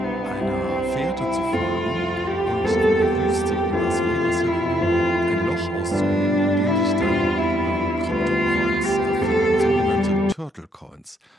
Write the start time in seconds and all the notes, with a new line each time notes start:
Already playing: C2 G3 E4 G4
0.03 B3
0.39 C2 G3 C4 E4 G4
1.15 E4
1.53 F2 A3 C4 F4
2.27 G4
2.63 E2 G3 A#3 C4 A4
3.01 G4
3.73 F2 E3 A3 C4 F4
4.46 E4
4.81 F2 E3 A3 C4 F4
5.91 G2 D3 G3 B3 D4
6.66 E4
7.01 E2 G3 C4 F4
7.37 E4
8.09 D2 G3 B3 F4
8.85 G4
9.21 E2 G3 C4 A4
9.59 G4
9.97 G3